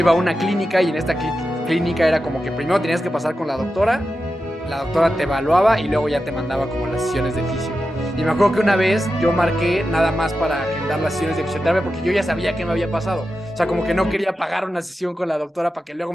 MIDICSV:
0, 0, Header, 1, 6, 480
1, 0, Start_track
1, 0, Key_signature, 4, "major"
1, 0, Tempo, 419287
1, 1098, Time_signature, 3, 2, 24, 8
1, 2064, Tempo, 435414
1, 4944, Tempo, 416956
1, 8304, Tempo, 408163
1, 9744, Key_signature, 3, "major"
1, 13104, Tempo, 429185
1, 16180, End_track
2, 0, Start_track
2, 0, Title_t, "Violin section"
2, 0, Program_c, 0, 48
2, 32, Note_on_c, 0, 83, 56
2, 78, Note_off_c, 0, 83, 0
2, 139, Note_on_c, 0, 81, 60
2, 231, Note_off_c, 0, 81, 0
2, 377, Note_on_c, 0, 80, 65
2, 611, Note_off_c, 0, 80, 0
2, 617, Note_on_c, 0, 78, 56
2, 851, Note_off_c, 0, 78, 0
2, 1335, Note_on_c, 0, 81, 66
2, 1561, Note_off_c, 0, 81, 0
2, 1581, Note_on_c, 0, 78, 55
2, 2059, Note_on_c, 0, 76, 55
2, 2064, Note_off_c, 0, 78, 0
2, 2302, Note_off_c, 0, 76, 0
2, 2303, Note_on_c, 0, 73, 44
2, 2391, Note_off_c, 0, 73, 0
2, 2548, Note_on_c, 0, 75, 45
2, 3504, Note_off_c, 0, 75, 0
2, 3997, Note_on_c, 0, 76, 37
2, 4234, Note_off_c, 0, 76, 0
2, 4247, Note_on_c, 0, 76, 34
2, 4470, Note_off_c, 0, 76, 0
2, 4483, Note_on_c, 0, 76, 31
2, 4701, Note_off_c, 0, 76, 0
2, 4714, Note_on_c, 0, 76, 33
2, 4927, Note_off_c, 0, 76, 0
2, 4940, Note_on_c, 0, 76, 31
2, 5168, Note_off_c, 0, 76, 0
2, 5182, Note_on_c, 0, 76, 33
2, 5419, Note_off_c, 0, 76, 0
2, 5422, Note_on_c, 0, 78, 36
2, 5657, Note_off_c, 0, 78, 0
2, 5671, Note_on_c, 0, 78, 35
2, 5898, Note_off_c, 0, 78, 0
2, 5911, Note_on_c, 0, 78, 38
2, 6137, Note_off_c, 0, 78, 0
2, 6150, Note_on_c, 0, 78, 41
2, 6381, Note_off_c, 0, 78, 0
2, 6395, Note_on_c, 0, 78, 41
2, 6620, Note_off_c, 0, 78, 0
2, 6634, Note_on_c, 0, 78, 41
2, 6870, Note_off_c, 0, 78, 0
2, 6874, Note_on_c, 0, 75, 42
2, 7093, Note_off_c, 0, 75, 0
2, 7107, Note_on_c, 0, 75, 41
2, 7332, Note_off_c, 0, 75, 0
2, 7346, Note_on_c, 0, 75, 41
2, 7565, Note_off_c, 0, 75, 0
2, 7579, Note_on_c, 0, 75, 46
2, 7811, Note_off_c, 0, 75, 0
2, 7824, Note_on_c, 0, 75, 41
2, 8052, Note_off_c, 0, 75, 0
2, 8066, Note_on_c, 0, 75, 43
2, 8299, Note_off_c, 0, 75, 0
2, 8306, Note_on_c, 0, 76, 51
2, 8523, Note_off_c, 0, 76, 0
2, 8537, Note_on_c, 0, 76, 43
2, 8771, Note_off_c, 0, 76, 0
2, 8785, Note_on_c, 0, 76, 41
2, 9012, Note_off_c, 0, 76, 0
2, 9026, Note_on_c, 0, 76, 49
2, 9251, Note_off_c, 0, 76, 0
2, 9265, Note_on_c, 0, 76, 43
2, 9490, Note_off_c, 0, 76, 0
2, 9504, Note_on_c, 0, 76, 46
2, 9726, Note_off_c, 0, 76, 0
2, 9740, Note_on_c, 0, 76, 49
2, 10181, Note_off_c, 0, 76, 0
2, 10210, Note_on_c, 0, 76, 51
2, 11153, Note_off_c, 0, 76, 0
2, 11182, Note_on_c, 0, 76, 52
2, 11651, Note_off_c, 0, 76, 0
2, 11671, Note_on_c, 0, 78, 50
2, 11897, Note_on_c, 0, 76, 51
2, 11903, Note_off_c, 0, 78, 0
2, 12129, Note_off_c, 0, 76, 0
2, 12143, Note_on_c, 0, 76, 46
2, 12613, Note_off_c, 0, 76, 0
2, 12632, Note_on_c, 0, 74, 42
2, 13096, Note_off_c, 0, 74, 0
2, 13110, Note_on_c, 0, 74, 40
2, 13568, Note_off_c, 0, 74, 0
2, 13578, Note_on_c, 0, 76, 38
2, 14048, Note_off_c, 0, 76, 0
2, 14061, Note_on_c, 0, 76, 36
2, 14493, Note_off_c, 0, 76, 0
2, 14547, Note_on_c, 0, 73, 37
2, 14637, Note_off_c, 0, 73, 0
2, 14872, Note_on_c, 0, 74, 42
2, 15190, Note_off_c, 0, 74, 0
2, 15199, Note_on_c, 0, 76, 40
2, 15522, Note_off_c, 0, 76, 0
2, 15753, Note_on_c, 0, 76, 61
2, 15973, Note_off_c, 0, 76, 0
2, 15986, Note_on_c, 0, 73, 55
2, 16180, Note_off_c, 0, 73, 0
2, 16180, End_track
3, 0, Start_track
3, 0, Title_t, "Violin section"
3, 0, Program_c, 1, 48
3, 0, Note_on_c, 1, 61, 41
3, 0, Note_on_c, 1, 66, 41
3, 368, Note_off_c, 1, 61, 0
3, 368, Note_off_c, 1, 66, 0
3, 386, Note_on_c, 1, 61, 39
3, 388, Note_on_c, 1, 66, 39
3, 837, Note_off_c, 1, 61, 0
3, 839, Note_off_c, 1, 66, 0
3, 850, Note_on_c, 1, 61, 37
3, 852, Note_on_c, 1, 66, 37
3, 1076, Note_off_c, 1, 66, 0
3, 1086, Note_on_c, 1, 59, 47
3, 1090, Note_off_c, 1, 61, 0
3, 1090, Note_on_c, 1, 66, 45
3, 1541, Note_off_c, 1, 59, 0
3, 1543, Note_off_c, 1, 66, 0
3, 1578, Note_on_c, 1, 59, 39
3, 1580, Note_on_c, 1, 66, 38
3, 2046, Note_off_c, 1, 59, 0
3, 2054, Note_off_c, 1, 66, 0
3, 2060, Note_on_c, 1, 59, 39
3, 2060, Note_on_c, 1, 68, 35
3, 2538, Note_off_c, 1, 59, 0
3, 2538, Note_off_c, 1, 68, 0
3, 2551, Note_on_c, 1, 59, 35
3, 2552, Note_on_c, 1, 66, 38
3, 2983, Note_off_c, 1, 59, 0
3, 2992, Note_off_c, 1, 66, 0
3, 3048, Note_on_c, 1, 63, 46
3, 3270, Note_off_c, 1, 63, 0
3, 3283, Note_on_c, 1, 59, 40
3, 3764, Note_on_c, 1, 64, 41
3, 3766, Note_off_c, 1, 59, 0
3, 4005, Note_on_c, 1, 71, 37
3, 4006, Note_off_c, 1, 64, 0
3, 4228, Note_off_c, 1, 71, 0
3, 4241, Note_on_c, 1, 71, 34
3, 4469, Note_off_c, 1, 71, 0
3, 4483, Note_on_c, 1, 71, 33
3, 4694, Note_off_c, 1, 71, 0
3, 4707, Note_on_c, 1, 71, 31
3, 4929, Note_off_c, 1, 71, 0
3, 4942, Note_on_c, 1, 71, 33
3, 5168, Note_off_c, 1, 71, 0
3, 5181, Note_on_c, 1, 71, 35
3, 5415, Note_on_c, 1, 73, 39
3, 5419, Note_off_c, 1, 71, 0
3, 5658, Note_off_c, 1, 73, 0
3, 5670, Note_on_c, 1, 73, 36
3, 5895, Note_off_c, 1, 73, 0
3, 5909, Note_on_c, 1, 73, 36
3, 6134, Note_off_c, 1, 73, 0
3, 6148, Note_on_c, 1, 73, 32
3, 6376, Note_off_c, 1, 73, 0
3, 6389, Note_on_c, 1, 73, 37
3, 6607, Note_off_c, 1, 73, 0
3, 6621, Note_on_c, 1, 73, 37
3, 6863, Note_off_c, 1, 73, 0
3, 6868, Note_on_c, 1, 71, 44
3, 7088, Note_off_c, 1, 71, 0
3, 7102, Note_on_c, 1, 71, 41
3, 7331, Note_off_c, 1, 71, 0
3, 7345, Note_on_c, 1, 71, 41
3, 7567, Note_off_c, 1, 71, 0
3, 7581, Note_on_c, 1, 71, 38
3, 7803, Note_off_c, 1, 71, 0
3, 7817, Note_on_c, 1, 71, 45
3, 8044, Note_off_c, 1, 71, 0
3, 8058, Note_on_c, 1, 71, 41
3, 8287, Note_off_c, 1, 71, 0
3, 8301, Note_on_c, 1, 71, 53
3, 8527, Note_off_c, 1, 71, 0
3, 8541, Note_on_c, 1, 71, 48
3, 8762, Note_off_c, 1, 71, 0
3, 8776, Note_on_c, 1, 71, 45
3, 9010, Note_off_c, 1, 71, 0
3, 9024, Note_on_c, 1, 71, 45
3, 9251, Note_off_c, 1, 71, 0
3, 9265, Note_on_c, 1, 71, 45
3, 9493, Note_off_c, 1, 71, 0
3, 9507, Note_on_c, 1, 71, 50
3, 9740, Note_off_c, 1, 71, 0
3, 9745, Note_on_c, 1, 76, 52
3, 10183, Note_off_c, 1, 76, 0
3, 10209, Note_on_c, 1, 76, 45
3, 10681, Note_off_c, 1, 76, 0
3, 10694, Note_on_c, 1, 74, 48
3, 10929, Note_on_c, 1, 73, 56
3, 10934, Note_off_c, 1, 74, 0
3, 11157, Note_off_c, 1, 73, 0
3, 11171, Note_on_c, 1, 73, 58
3, 12587, Note_off_c, 1, 73, 0
3, 12610, Note_on_c, 1, 74, 50
3, 13098, Note_on_c, 1, 69, 42
3, 13101, Note_off_c, 1, 74, 0
3, 13570, Note_on_c, 1, 71, 37
3, 13572, Note_off_c, 1, 69, 0
3, 14057, Note_on_c, 1, 73, 40
3, 14059, Note_off_c, 1, 71, 0
3, 15264, Note_off_c, 1, 73, 0
3, 15518, Note_on_c, 1, 69, 45
3, 15522, Note_on_c, 1, 64, 45
3, 15957, Note_off_c, 1, 69, 0
3, 15959, Note_off_c, 1, 64, 0
3, 15989, Note_on_c, 1, 64, 41
3, 15989, Note_on_c, 1, 69, 45
3, 16180, Note_off_c, 1, 64, 0
3, 16180, Note_off_c, 1, 69, 0
3, 16180, End_track
4, 0, Start_track
4, 0, Title_t, "Viola section"
4, 0, Program_c, 2, 48
4, 0, Note_on_c, 2, 52, 39
4, 0, Note_on_c, 2, 57, 36
4, 363, Note_off_c, 2, 52, 0
4, 365, Note_off_c, 2, 57, 0
4, 377, Note_on_c, 2, 52, 38
4, 379, Note_on_c, 2, 57, 40
4, 845, Note_off_c, 2, 52, 0
4, 846, Note_off_c, 2, 57, 0
4, 859, Note_on_c, 2, 57, 39
4, 861, Note_on_c, 2, 52, 39
4, 1087, Note_off_c, 2, 57, 0
4, 1095, Note_off_c, 2, 52, 0
4, 1101, Note_on_c, 2, 57, 40
4, 1102, Note_on_c, 2, 51, 39
4, 1549, Note_off_c, 2, 51, 0
4, 1549, Note_off_c, 2, 57, 0
4, 1585, Note_on_c, 2, 51, 41
4, 1586, Note_on_c, 2, 57, 42
4, 2057, Note_off_c, 2, 51, 0
4, 2058, Note_off_c, 2, 57, 0
4, 2072, Note_on_c, 2, 56, 40
4, 2073, Note_on_c, 2, 52, 37
4, 2550, Note_on_c, 2, 59, 36
4, 2551, Note_on_c, 2, 54, 36
4, 2553, Note_off_c, 2, 56, 0
4, 2554, Note_off_c, 2, 52, 0
4, 3777, Note_off_c, 2, 59, 0
4, 3778, Note_off_c, 2, 54, 0
4, 4012, Note_on_c, 2, 68, 33
4, 4231, Note_off_c, 2, 68, 0
4, 4245, Note_on_c, 2, 68, 30
4, 4465, Note_off_c, 2, 68, 0
4, 4478, Note_on_c, 2, 68, 33
4, 4697, Note_off_c, 2, 68, 0
4, 4710, Note_on_c, 2, 68, 33
4, 4929, Note_off_c, 2, 68, 0
4, 4942, Note_on_c, 2, 68, 35
4, 5166, Note_off_c, 2, 68, 0
4, 5180, Note_on_c, 2, 68, 34
4, 5418, Note_off_c, 2, 68, 0
4, 5426, Note_on_c, 2, 66, 37
4, 5650, Note_off_c, 2, 66, 0
4, 5664, Note_on_c, 2, 66, 38
4, 5898, Note_off_c, 2, 66, 0
4, 5911, Note_on_c, 2, 66, 34
4, 6133, Note_off_c, 2, 66, 0
4, 6147, Note_on_c, 2, 66, 36
4, 6374, Note_off_c, 2, 66, 0
4, 6388, Note_on_c, 2, 66, 41
4, 6619, Note_off_c, 2, 66, 0
4, 6632, Note_on_c, 2, 66, 39
4, 6858, Note_off_c, 2, 66, 0
4, 6871, Note_on_c, 2, 66, 38
4, 7107, Note_off_c, 2, 66, 0
4, 7119, Note_on_c, 2, 66, 38
4, 7334, Note_off_c, 2, 66, 0
4, 7348, Note_on_c, 2, 66, 44
4, 7570, Note_off_c, 2, 66, 0
4, 7584, Note_on_c, 2, 66, 43
4, 7812, Note_off_c, 2, 66, 0
4, 7826, Note_on_c, 2, 66, 46
4, 8053, Note_off_c, 2, 66, 0
4, 8067, Note_on_c, 2, 66, 43
4, 8299, Note_off_c, 2, 66, 0
4, 8300, Note_on_c, 2, 68, 46
4, 8537, Note_off_c, 2, 68, 0
4, 8549, Note_on_c, 2, 68, 42
4, 8771, Note_off_c, 2, 68, 0
4, 8785, Note_on_c, 2, 68, 45
4, 9010, Note_off_c, 2, 68, 0
4, 9024, Note_on_c, 2, 68, 48
4, 9253, Note_off_c, 2, 68, 0
4, 9267, Note_on_c, 2, 68, 46
4, 9493, Note_off_c, 2, 68, 0
4, 9507, Note_on_c, 2, 68, 47
4, 9740, Note_off_c, 2, 68, 0
4, 9747, Note_on_c, 2, 71, 46
4, 10184, Note_off_c, 2, 71, 0
4, 10214, Note_on_c, 2, 73, 50
4, 10450, Note_on_c, 2, 74, 55
4, 10454, Note_off_c, 2, 73, 0
4, 10691, Note_on_c, 2, 71, 50
4, 10693, Note_off_c, 2, 74, 0
4, 11173, Note_on_c, 2, 69, 46
4, 11174, Note_off_c, 2, 71, 0
4, 11641, Note_off_c, 2, 69, 0
4, 11655, Note_on_c, 2, 69, 46
4, 12124, Note_off_c, 2, 69, 0
4, 12134, Note_on_c, 2, 73, 49
4, 12229, Note_off_c, 2, 73, 0
4, 12377, Note_on_c, 2, 71, 49
4, 12471, Note_off_c, 2, 71, 0
4, 12616, Note_on_c, 2, 69, 47
4, 12856, Note_off_c, 2, 69, 0
4, 12863, Note_on_c, 2, 68, 45
4, 13100, Note_on_c, 2, 69, 43
4, 13105, Note_off_c, 2, 68, 0
4, 13334, Note_on_c, 2, 71, 45
4, 13335, Note_off_c, 2, 69, 0
4, 13573, Note_off_c, 2, 71, 0
4, 13578, Note_on_c, 2, 68, 39
4, 13807, Note_off_c, 2, 68, 0
4, 13820, Note_on_c, 2, 68, 45
4, 14059, Note_off_c, 2, 68, 0
4, 14061, Note_on_c, 2, 69, 36
4, 15266, Note_off_c, 2, 69, 0
4, 15525, Note_on_c, 2, 66, 49
4, 15961, Note_off_c, 2, 66, 0
4, 15994, Note_on_c, 2, 64, 41
4, 16180, Note_off_c, 2, 64, 0
4, 16180, End_track
5, 0, Start_track
5, 0, Title_t, "Cello section"
5, 0, Program_c, 3, 48
5, 145, Note_on_c, 3, 45, 48
5, 562, Note_off_c, 3, 45, 0
5, 620, Note_on_c, 3, 45, 47
5, 1042, Note_off_c, 3, 45, 0
5, 1103, Note_on_c, 3, 47, 48
5, 2021, Note_off_c, 3, 47, 0
5, 2072, Note_on_c, 3, 40, 42
5, 2553, Note_off_c, 3, 40, 0
5, 2555, Note_on_c, 3, 47, 37
5, 3755, Note_off_c, 3, 47, 0
5, 4007, Note_on_c, 3, 56, 50
5, 4095, Note_off_c, 3, 56, 0
5, 4321, Note_on_c, 3, 57, 46
5, 4627, Note_off_c, 3, 57, 0
5, 4634, Note_on_c, 3, 59, 44
5, 4943, Note_off_c, 3, 59, 0
5, 4945, Note_on_c, 3, 64, 56
5, 5415, Note_off_c, 3, 64, 0
5, 5420, Note_on_c, 3, 63, 57
5, 5899, Note_off_c, 3, 63, 0
5, 5909, Note_on_c, 3, 61, 55
5, 6001, Note_off_c, 3, 61, 0
5, 6151, Note_on_c, 3, 59, 50
5, 6388, Note_off_c, 3, 59, 0
5, 6392, Note_on_c, 3, 57, 55
5, 6873, Note_on_c, 3, 59, 53
5, 6875, Note_off_c, 3, 57, 0
5, 6965, Note_off_c, 3, 59, 0
5, 7189, Note_on_c, 3, 61, 59
5, 7281, Note_off_c, 3, 61, 0
5, 7510, Note_on_c, 3, 63, 59
5, 7821, Note_off_c, 3, 63, 0
5, 7825, Note_on_c, 3, 66, 65
5, 8303, Note_off_c, 3, 66, 0
5, 8303, Note_on_c, 3, 64, 68
5, 8774, Note_off_c, 3, 64, 0
5, 8786, Note_on_c, 3, 63, 65
5, 9026, Note_off_c, 3, 63, 0
5, 9028, Note_on_c, 3, 61, 60
5, 9263, Note_off_c, 3, 61, 0
5, 9270, Note_on_c, 3, 59, 63
5, 9737, Note_off_c, 3, 59, 0
5, 9752, Note_on_c, 3, 56, 69
5, 10061, Note_on_c, 3, 57, 68
5, 10062, Note_off_c, 3, 56, 0
5, 10370, Note_off_c, 3, 57, 0
5, 10377, Note_on_c, 3, 59, 62
5, 10692, Note_on_c, 3, 64, 72
5, 10696, Note_off_c, 3, 59, 0
5, 11164, Note_off_c, 3, 64, 0
5, 11174, Note_on_c, 3, 61, 65
5, 11489, Note_on_c, 3, 62, 65
5, 11490, Note_off_c, 3, 61, 0
5, 11584, Note_off_c, 3, 62, 0
5, 11814, Note_on_c, 3, 64, 63
5, 12127, Note_off_c, 3, 64, 0
5, 12128, Note_on_c, 3, 69, 72
5, 12615, Note_off_c, 3, 69, 0
5, 12615, Note_on_c, 3, 66, 71
5, 13322, Note_off_c, 3, 66, 0
5, 13334, Note_on_c, 3, 62, 58
5, 13572, Note_on_c, 3, 59, 50
5, 13574, Note_off_c, 3, 62, 0
5, 14057, Note_on_c, 3, 57, 44
5, 14060, Note_off_c, 3, 59, 0
5, 15277, Note_off_c, 3, 57, 0
5, 15519, Note_on_c, 3, 45, 47
5, 16180, Note_off_c, 3, 45, 0
5, 16180, End_track
6, 0, Start_track
6, 0, Title_t, "Double bass section"
6, 0, Program_c, 4, 48
6, 1102, Note_on_c, 4, 35, 40
6, 1549, Note_off_c, 4, 35, 0
6, 2069, Note_on_c, 4, 28, 39
6, 2518, Note_off_c, 4, 28, 0
6, 2553, Note_on_c, 4, 35, 35
6, 3007, Note_off_c, 4, 35, 0
6, 4001, Note_on_c, 4, 40, 38
6, 4089, Note_off_c, 4, 40, 0
6, 4239, Note_on_c, 4, 40, 38
6, 4327, Note_off_c, 4, 40, 0
6, 4474, Note_on_c, 4, 40, 37
6, 4562, Note_off_c, 4, 40, 0
6, 4705, Note_on_c, 4, 40, 34
6, 4793, Note_off_c, 4, 40, 0
6, 4941, Note_on_c, 4, 40, 41
6, 5033, Note_off_c, 4, 40, 0
6, 5181, Note_on_c, 4, 40, 41
6, 5273, Note_off_c, 4, 40, 0
6, 5425, Note_on_c, 4, 33, 41
6, 5517, Note_off_c, 4, 33, 0
6, 5672, Note_on_c, 4, 33, 43
6, 5764, Note_off_c, 4, 33, 0
6, 5917, Note_on_c, 4, 33, 44
6, 6009, Note_off_c, 4, 33, 0
6, 6156, Note_on_c, 4, 33, 41
6, 6248, Note_off_c, 4, 33, 0
6, 6397, Note_on_c, 4, 33, 46
6, 6489, Note_off_c, 4, 33, 0
6, 6636, Note_on_c, 4, 33, 41
6, 6728, Note_off_c, 4, 33, 0
6, 6875, Note_on_c, 4, 35, 43
6, 6967, Note_off_c, 4, 35, 0
6, 7112, Note_on_c, 4, 35, 50
6, 7204, Note_off_c, 4, 35, 0
6, 7350, Note_on_c, 4, 35, 46
6, 7442, Note_off_c, 4, 35, 0
6, 7589, Note_on_c, 4, 35, 47
6, 7681, Note_off_c, 4, 35, 0
6, 7825, Note_on_c, 4, 35, 53
6, 7917, Note_off_c, 4, 35, 0
6, 8069, Note_on_c, 4, 35, 52
6, 8161, Note_off_c, 4, 35, 0
6, 8304, Note_on_c, 4, 28, 53
6, 8398, Note_off_c, 4, 28, 0
6, 8547, Note_on_c, 4, 28, 49
6, 8641, Note_off_c, 4, 28, 0
6, 8787, Note_on_c, 4, 28, 48
6, 8881, Note_off_c, 4, 28, 0
6, 9027, Note_on_c, 4, 28, 52
6, 9121, Note_off_c, 4, 28, 0
6, 9260, Note_on_c, 4, 28, 54
6, 9354, Note_off_c, 4, 28, 0
6, 9506, Note_on_c, 4, 28, 50
6, 9600, Note_off_c, 4, 28, 0
6, 9747, Note_on_c, 4, 32, 54
6, 11130, Note_off_c, 4, 32, 0
6, 11172, Note_on_c, 4, 33, 48
6, 12113, Note_off_c, 4, 33, 0
6, 12130, Note_on_c, 4, 32, 47
6, 12607, Note_off_c, 4, 32, 0
6, 12614, Note_on_c, 4, 30, 43
6, 13091, Note_off_c, 4, 30, 0
6, 13105, Note_on_c, 4, 30, 45
6, 13566, Note_off_c, 4, 30, 0
6, 13574, Note_on_c, 4, 28, 40
6, 14061, Note_off_c, 4, 28, 0
6, 14064, Note_on_c, 4, 33, 38
6, 15292, Note_off_c, 4, 33, 0
6, 15525, Note_on_c, 4, 33, 45
6, 16180, Note_off_c, 4, 33, 0
6, 16180, End_track
0, 0, End_of_file